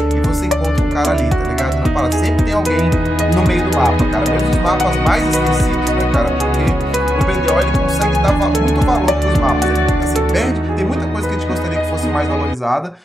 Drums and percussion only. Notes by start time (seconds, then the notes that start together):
0.11 closed hi-hat
0.24 kick, closed hi-hat
0.38 closed hi-hat
0.51 closed hi-hat
0.65 closed hi-hat
0.78 kick, closed hi-hat
0.91 closed hi-hat
1.05 closed hi-hat
1.18 closed hi-hat
1.31 kick, closed hi-hat
1.45 closed hi-hat
1.58 closed hi-hat
1.72 closed hi-hat
1.85 kick, closed hi-hat
1.99 closed hi-hat
2.12 closed hi-hat
2.25 closed hi-hat
2.39 kick, closed hi-hat
2.52 closed hi-hat
2.65 closed hi-hat
2.79 closed hi-hat
2.92 kick, closed hi-hat
3.05 closed hi-hat
3.19 closed hi-hat
3.32 closed hi-hat
3.46 kick, closed hi-hat
3.59 closed hi-hat
3.73 closed hi-hat
3.85 closed hi-hat
3.99 kick, closed hi-hat
4.13 closed hi-hat
4.26 closed hi-hat
4.39 closed hi-hat
4.53 kick, closed hi-hat
4.66 closed hi-hat
4.80 closed hi-hat
4.93 closed hi-hat
5.06 kick, closed hi-hat
5.20 closed hi-hat
5.33 closed hi-hat
5.47 closed hi-hat
5.60 kick, closed hi-hat
5.74 closed hi-hat
5.87 closed hi-hat
6.00 closed hi-hat
6.14 kick, closed hi-hat
6.27 closed hi-hat
6.40 closed hi-hat
6.54 closed hi-hat
6.67 kick, closed hi-hat
6.81 closed hi-hat
6.94 closed hi-hat
7.08 closed hi-hat
7.21 kick, closed hi-hat
7.35 closed hi-hat
7.48 closed hi-hat
7.62 closed hi-hat
7.74 kick, closed hi-hat
7.89 closed hi-hat
8.02 closed hi-hat
8.15 closed hi-hat
8.28 kick, closed hi-hat
8.42 closed hi-hat
8.55 closed hi-hat
8.68 closed hi-hat
8.81 kick, closed hi-hat
8.95 closed hi-hat
9.08 closed hi-hat
9.22 closed hi-hat
9.35 kick, closed hi-hat
9.49 closed hi-hat
9.62 closed hi-hat
9.75 closed hi-hat
9.88 kick, closed hi-hat
10.02 closed hi-hat
10.16 closed hi-hat
10.29 closed hi-hat